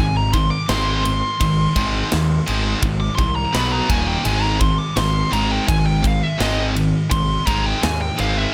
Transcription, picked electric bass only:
0.00 0.50 G#1 medium
0.69 1.21 G#1 loud
1.41 1.66 G#1 loud
1.76 2.02 G#1 medium
2.13 2.39 D#2 medium
2.48 2.74 G#1 loud
2.83 3.08 G#1 loud
3.19 3.44 C2 medium
3.54 3.80 B1 medium
3.89 4.15 D#1 medium
4.26 4.77 G#1 loud
4.97 5.23 G#1 loud
5.32 5.58 G#1 medium
5.69 6.20 G#1 loud
6.40 6.92 G#1 medium
7.11 7.37 G#1 loud
7.47 7.73 G#1 medium
7.84 8.09 D#2 medium
8.19 8.45 G#1 medium

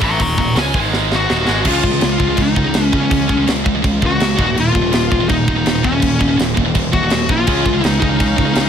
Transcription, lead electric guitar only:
0.04 0.20 A#5 medium
0.04 0.21 C#6 medium
0.22 0.37 A#5 medium
0.22 0.38 C#6 medium
0.39 0.55 A#5 medium
0.39 0.56 C#6 medium
0.59 0.75 G#5 loud
1.16 1.68 F#4 loud
1.68 2.42 F4 medium
2.42 2.85 D#4 loud
2.85 2.95 C#4 loud
2.95 3.45 C#4 medium
4.06 4.55 F#4 loud
4.60 5.29 F4 loud
5.29 5.85 D#4 medium
5.85 6.35 C#4 medium
6.93 7.27 F#4 loud
7.31 7.86 F4 loud
7.86 7.99 D#4 loud
8.00 8.69 D#4 medium

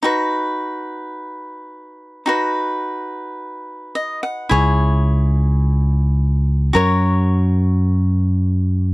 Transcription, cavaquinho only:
0.03 2.23 D#4 medium
0.03 2.24 F#4 medium
0.03 2.24 B4 medium
2.26 4.46 D#4 medium
2.26 4.47 F#4 medium
2.26 4.48 B4 medium
3.95 4.21 D#5 medium
4.23 4.49 F#5 medium
4.49 6.70 E4 medium
4.49 6.70 G#4 medium
4.49 6.71 C#5 medium
6.73 8.93 F#4 medium
6.73 8.93 A#4 medium
6.73 8.93 C#5 medium

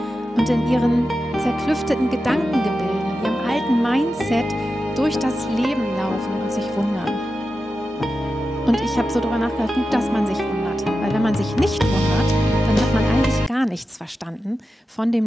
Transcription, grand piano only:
0.00 0.35 G#1 soft
0.00 0.35 G#2 soft
0.00 0.40 G#3 medium
0.00 0.39 A#3 medium
0.00 0.41 C4 medium
0.00 0.39 D#4 medium
0.38 4.16 D#2 soft
0.38 4.16 D#3 soft
0.38 1.29 G3 medium
0.38 1.29 A#3 soft
0.38 1.29 D#4 soft
0.38 1.30 F4 medium
1.33 2.24 G3 medium
1.33 2.24 A#3 soft
1.33 2.24 D#4 soft
1.33 2.25 G4 medium
2.29 2.35 F3 soft
2.29 3.19 A#3 soft
2.29 3.20 D#4 medium
2.29 3.20 F4 medium
2.35 3.22 G3 medium
3.23 4.14 G3 medium
3.23 4.15 A#3 soft
3.23 4.15 D#4 medium
3.23 4.15 F4 medium
4.19 7.96 G#1 soft
4.19 7.96 G#2 soft
4.19 5.10 A#3 medium
4.19 5.10 C4 soft
4.19 5.10 D#4 soft
4.19 5.10 G#4 medium
5.14 6.05 A#3 medium
5.14 6.05 C4 medium
5.14 6.05 D#4 soft
5.14 6.05 G#4 medium
6.09 7.00 A#3 medium
6.09 7.00 C4 medium
6.09 7.00 D#4 soft
6.09 7.01 G#4 medium
7.04 7.95 A#3 medium
7.04 7.96 C4 soft
7.04 7.96 D#4 soft
7.04 7.96 G#4 medium
8.00 11.77 C#2 soft
8.00 11.78 C#3 soft
8.00 8.91 C#4 medium
8.00 8.91 D#4 soft
8.00 8.91 E4 soft
8.00 8.91 G#4 medium
8.95 9.86 C#4 medium
8.95 9.86 D#4 soft
8.95 9.86 E4 medium
8.95 9.87 G#4 medium
9.90 10.82 G#3 medium
9.90 10.81 C#4 medium
9.90 10.81 D#4 medium
9.90 10.82 E4 medium
10.86 11.77 C#4 medium
10.86 11.77 D#4 medium
10.86 11.77 E4 medium
10.86 11.77 G#4 medium
11.81 13.20 G#2 medium
11.81 12.72 A#3 medium
11.81 12.72 C4 medium
11.81 12.72 D#4 medium
11.81 12.72 G#4 medium
11.81 12.72 A#4 medium
12.76 13.46 A#3 medium
12.76 13.46 C4 medium
12.76 13.46 D#4 medium
12.76 13.46 G#4 medium
12.76 13.46 A#4 medium

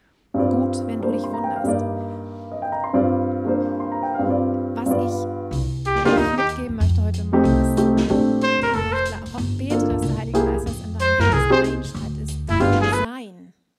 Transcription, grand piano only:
0.34 1.62 G2 soft
0.34 0.99 G3 soft
0.34 1.65 C4 soft
0.34 1.66 F4 soft
0.40 1.67 D5 soft
1.00 1.63 G3 soft
1.00 1.65 A#3 soft
1.00 1.66 D4 soft
1.00 1.67 C5 soft
1.24 1.39 C6 soft
1.34 1.52 A#5 soft
1.44 1.60 G5 soft
1.56 1.72 F5 soft
1.64 2.92 G2 soft
1.64 2.92 G3 soft
1.64 2.95 A#3 soft
1.68 2.95 D#4 soft
1.68 2.93 D5 soft
2.52 2.68 D#5 soft
2.62 2.81 G5 soft
2.72 2.89 A#5 soft
2.84 3.00 C6 soft
2.93 4.18 G2 soft
2.93 3.43 G3 soft
2.93 4.23 C4 soft
2.93 4.23 F4 soft
2.93 4.23 D5 medium
3.45 4.20 G3 soft
3.45 4.23 A#3 soft
3.45 4.23 D4 soft
3.45 4.24 C5 soft
3.80 3.96 C6 soft
3.92 4.10 A#5 soft
4.03 4.19 G5 soft
4.14 4.30 F5 soft
4.19 4.84 G2 soft
4.19 4.86 G3 soft
4.25 4.88 C4 soft
4.25 4.88 F4 soft
4.30 4.90 D5 soft
4.86 5.51 G2 soft
4.86 5.52 G3 soft
4.86 5.53 B3 soft
4.86 5.53 F4 soft
4.91 5.54 D5 soft
6.05 6.15 A#3 medium
6.05 6.16 D4 soft
6.05 6.16 D#4 soft
6.05 6.16 G4 medium
7.33 7.75 A3 medium
7.33 7.75 C4 medium
7.33 7.75 D#4 medium
7.33 7.75 G4 medium
7.77 7.95 A3 soft
7.77 7.96 C4 soft
7.77 7.96 D#4 soft
7.77 7.96 G4 medium
8.10 8.58 A3 soft
8.10 8.58 C4 soft
8.10 8.58 D4 soft
8.10 8.58 G4 medium
9.70 10.02 A#3 soft
9.70 10.03 D4 soft
9.70 10.03 F4 soft
9.70 10.03 A4 medium
10.34 10.52 A#3 soft
10.34 10.52 E4 soft
10.34 10.53 G4 soft
10.34 10.53 G#4 medium
11.50 11.62 C4 medium
11.50 11.62 D#4 soft
11.50 11.62 G4 medium
11.50 11.62 G#4 medium
12.60 12.78 B3 soft
12.60 12.78 D4 soft
12.60 12.78 F4 soft
12.60 12.78 G4 medium

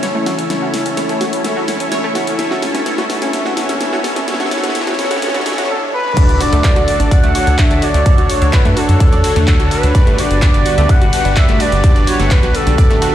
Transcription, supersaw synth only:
0.00 0.48 C#4 medium
0.00 0.48 E4 medium
0.00 0.48 A4 medium
0.00 0.48 C#5 medium
0.50 1.43 C#4 medium
0.50 1.43 E4 medium
0.50 1.43 A4 medium
0.50 1.43 C#5 loud
1.44 2.37 C#4 medium
1.44 2.37 E4 medium
1.44 2.37 A4 medium
1.44 2.37 C#5 loud
2.39 2.84 C#4 medium
2.39 2.84 E4 medium
2.39 2.84 A4 medium
2.39 2.84 C#5 loud
2.86 3.32 C#4 medium
2.86 3.32 E4 medium
2.86 3.32 A4 medium
2.86 3.32 C#5 loud
3.33 3.79 C#4 medium
3.33 3.79 E4 medium
3.33 3.79 A4 medium
3.33 3.79 C#5 loud
3.81 4.26 C#4 medium
3.81 4.26 E4 medium
3.81 4.26 A4 medium
3.81 4.26 C#5 loud
4.28 4.50 C#4 medium
4.28 4.50 E4 medium
4.28 4.50 A4 medium
4.28 4.50 C#5 loud
4.51 4.73 C#4 loud
4.51 4.73 E4 medium
4.51 4.73 A4 medium
4.51 4.73 C#5 loud
4.75 4.97 C#4 medium
4.75 4.97 E4 medium
4.75 4.97 A4 medium
4.75 4.97 C#5 loud
4.99 5.21 C#4 loud
4.99 5.21 E4 medium
4.99 5.21 A4 medium
4.99 5.21 C#5 loud
5.22 5.44 C#4 loud
5.22 5.44 E4 medium
5.22 5.44 A4 medium
5.22 5.44 C#5 loud
5.46 5.68 C#4 medium
5.46 5.68 E4 medium
5.46 5.68 A4 medium
5.46 5.68 C#5 loud
6.17 7.32 D4 medium
6.17 7.32 F#4 medium
6.17 7.32 A4 medium
6.17 7.32 D5 loud
7.35 8.03 D4 loud
7.35 8.03 F#4 medium
7.35 8.03 A4 medium
7.35 8.03 C#5 loud
8.06 9.21 D4 medium
8.06 9.21 F#4 medium
8.06 9.21 A4 medium
8.06 9.21 C#5 loud
9.24 9.92 D4 medium
9.24 9.92 F#4 medium
9.24 9.92 A4 medium
9.24 9.92 C#5 loud
9.95 11.10 D4 medium
9.95 11.10 F#4 medium
9.95 11.10 G4 medium
9.95 11.10 B4 loud
11.13 11.81 D4 medium
11.13 11.81 F#4 medium
11.13 11.81 G4 medium
11.13 11.81 B4 loud
11.84 12.99 D4 medium
11.84 12.99 F#4 medium
11.84 12.99 G4 medium
11.84 12.99 B4 loud
13.02 13.14 D4 loud
13.02 13.14 F#4 medium
13.02 13.14 G4 medium
13.02 13.14 B4 loud

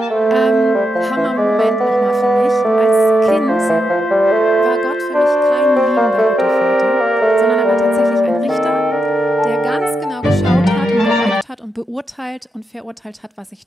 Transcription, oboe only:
0.12 1.39 C5 soft
1.38 3.50 D5 soft
3.48 5.14 C5 medium
5.15 6.37 C5 medium
6.39 8.16 A#4 medium
8.48 8.93 A4 soft
8.92 9.80 A#4 soft
9.80 9.90 A4 soft

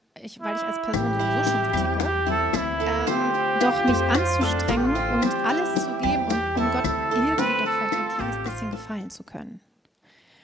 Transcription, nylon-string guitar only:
0.93 1.45 E3 medium
0.93 1.46 G3 medium
0.93 1.46 C4 medium
0.93 1.46 E4 medium
1.46 1.72 E3 soft
1.46 1.73 G3 medium
1.46 1.73 C4 soft
1.46 1.72 E4 medium
1.73 1.99 G3 medium
1.73 1.99 C4 medium
1.73 1.99 E4 medium
2.00 muted nylon-string guitar stroke medium
2.27 2.53 G3 medium
2.27 2.53 C4 medium
2.27 2.52 E4 medium
2.53 3.06 E3 medium
2.53 3.06 G3 medium
2.53 3.07 C4 medium
3.07 3.59 D3 medium
3.07 3.60 A3 medium
3.07 3.60 C4 medium
3.07 3.60 F4 medium
3.60 3.86 D3 soft
3.60 3.87 A3 soft
3.60 3.87 C4 soft
3.60 3.86 F4 medium
3.87 4.14 A3 medium
3.87 4.14 C4 medium
3.87 4.13 F4 medium
4.15 muted nylon-string guitar stroke medium
4.41 4.68 A3 soft
4.41 4.68 C4 medium
4.41 4.67 F4 medium
4.68 5.21 D3 medium
4.68 5.21 A3 soft
4.68 5.22 C4 medium
4.68 5.22 F4 medium
5.22 5.74 E3 medium
5.22 5.75 G3 medium
5.22 5.75 C4 medium
5.22 5.76 E4 medium
5.75 6.02 E3 soft
5.75 6.02 G3 medium
5.75 6.03 C4 medium
5.75 6.01 E4 medium
6.03 6.29 G3 medium
6.03 6.29 C4 medium
6.03 6.29 E4 medium
6.30 muted nylon-string guitar stroke medium
6.56 6.83 G3 soft
6.56 6.83 C4 medium
6.56 6.83 E4 medium
6.84 7.37 E3 soft
6.84 7.37 G3 soft
6.84 7.37 C4 soft
6.84 7.38 E4 medium
7.37 7.90 D3 medium
7.37 7.91 A3 medium
7.37 7.91 C4 medium
7.37 7.92 F4 medium
7.91 8.18 D3 soft
7.91 8.18 A3 medium
7.91 8.18 C4 soft
7.91 8.17 F4 medium
8.18 8.44 A3 medium
8.18 8.45 C4 medium
8.18 8.44 F4 medium
8.45 muted nylon-string guitar stroke medium
8.72 8.98 A3 medium
8.72 8.99 C4 medium
8.72 8.98 F4 medium
8.99 9.49 D3 soft
8.99 9.49 A3 medium
8.99 9.49 C4 soft
8.99 9.49 F4 medium

